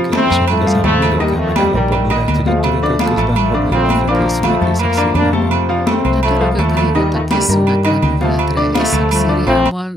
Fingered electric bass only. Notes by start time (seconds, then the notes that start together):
0.30 F2
0.84 D#2
1.74 A#1
2.28 D2
3.17 A1
3.71 A#1
4.61 F2
5.15 F2
6.05 C2
6.58 D#2
7.49 G2
8.02 D2
8.93 D2
9.47 A#1